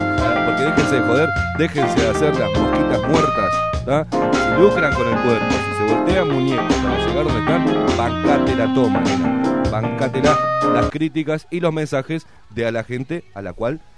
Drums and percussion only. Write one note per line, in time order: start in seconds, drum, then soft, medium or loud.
0.18 kick loud
0.18 closed hi-hat medium
0.57 closed hi-hat medium
0.77 kick medium
0.77 snare loud
0.77 closed hi-hat medium
1.15 closed hi-hat medium
1.36 kick medium
1.36 snare soft
1.36 closed hi-hat medium
1.75 closed hi-hat medium
1.97 snare loud
1.97 closed hi-hat medium
2.34 closed hi-hat medium
2.55 kick loud
2.55 closed hi-hat medium
2.93 closed hi-hat medium
3.14 kick medium
3.14 snare medium
3.14 closed hi-hat medium
3.52 snare soft
3.52 closed hi-hat medium
3.73 kick loud
3.73 closed hi-hat medium
4.12 snare soft
4.12 closed hi-hat medium
4.32 snare loud
4.32 closed hi-hat medium
4.71 closed hi-hat medium
4.92 kick loud
4.92 snare soft
4.92 closed hi-hat medium
5.29 closed hi-hat medium
5.50 kick medium
5.50 snare medium
5.50 closed hi-hat medium
5.88 closed hi-hat medium
6.09 kick loud
6.09 closed hi-hat medium
6.48 closed hi-hat medium
6.69 snare loud
6.69 closed hi-hat medium
7.08 closed hi-hat medium
7.29 kick loud
7.29 closed hi-hat medium
7.67 closed hi-hat medium
7.87 kick medium
7.87 snare loud
7.87 closed hi-hat medium
8.26 snare soft
8.26 closed hi-hat medium
8.47 kick loud
8.47 closed hi-hat medium
8.84 closed hi-hat medium
9.05 snare loud
9.05 closed hi-hat medium
9.44 closed hi-hat medium
9.65 kick loud
9.65 closed hi-hat medium
10.01 closed hi-hat medium
10.24 kick medium
10.24 snare loud
10.24 closed hi-hat medium
10.61 closed hi-hat medium
10.82 kick loud
10.82 snare soft
10.82 closed hi-hat medium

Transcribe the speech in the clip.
¿ah? Porque déjense de joder, déjense de hacer las mosquitas muertas. ¿tá? Si lucran con el cuerpo, si se voltean muñecos para llegar donde están, bancate la toma, nena. Bancátela las críticas y los mensajes de a la gente a la cual